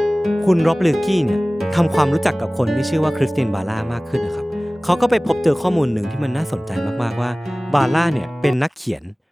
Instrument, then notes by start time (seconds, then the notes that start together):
nylon-string guitar
Already playing: E2 G#4
0.24 G#3
0.59 B3
0.93 G#4
1.28 G#3
1.60 F#2
1.94 A4
2.31 A3
2.67 D4
3.03 A4
3.39 A3
3.76 E2
4.14 G#4
4.52 G#3
4.89 B3
5.29 G#4
5.66 G#3
6.03 A2
6.40 A3
6.75 A3 C#4
7.11 A#2
7.45 F#3
7.79 F#3 E4
8.11 B2
8.44 F#4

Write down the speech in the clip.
คุณร็อบลิสกี้เนี่ยทำความรู้จักกับคนที่ชื่อว่าคริสเตียนบาร่ามากขึ้นนะครับเขาก็ไปพบเจอข้อมูลหนึ่งที่มันน่าสนใจมากๆว่าบาร่าเนี่ยเป็นนักเขียน